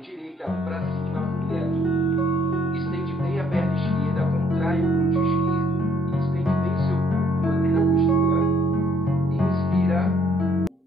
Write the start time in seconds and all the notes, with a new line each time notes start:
0.46 F#2
0.81 C#3
1.16 A3
1.50 E4
1.84 F#4
2.18 C#5
2.52 F#4
2.86 A3
3.19 C#3
3.52 F#2
3.85 A3
4.17 C#3
4.50 E4
4.82 F#4
5.15 C#5
5.47 F#4
5.79 A3
6.12 C#3
6.45 F#2
6.79 C#3
7.11 A3
7.43 E4
7.76 G#4
8.08 C#5
8.41 G#4
8.73 A3
9.06 C#3
9.39 F#2
9.72 F#3
10.04 G#3
10.39 E4